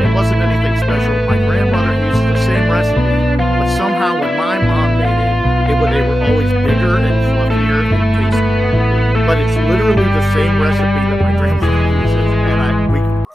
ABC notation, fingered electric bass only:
X:1
M:4/4
L:1/8
Q:1/4=72
K:Am
V:1 name="Fingered electric bass" clef=bass
A,,,3 G,,,2 A,,,2 B,,,- | B,,, z2 A,,,2 B,,,2 G,,, | A,,,3 G,,,2 A,,,3 | G,,,3 F,,, E,,, ^G,,,2 G,,, |]